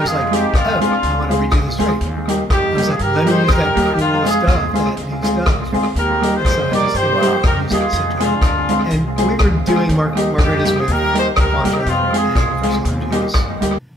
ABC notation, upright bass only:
X:1
M:4/4
L:1/8
Q:"Swing" 1/4=122
K:Eb
V:1 name="Upright bass" clef=bass
F,,2 E,,2 D,,2 C,, D,, | E,,2 F,,2 G,,2 F,, E,, | F,,2 E,,2 D,,2 C,, D,, | E,,2 F,,2 G,,2 F,, E,, |
F,,2 D,,2 C,,2 D,, D,, | E,,2 F,,2 E,,2 D,, E,, | F,,2 C,,2 E,,2 F,, D,, |]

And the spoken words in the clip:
was like, oh, I want to redo this drink, I was like, let me use that cool stuff, that new stuff. And so I just, you know, Wow. used Citron. And we were doing mar- margaritas with Cointreau and fresh lime juice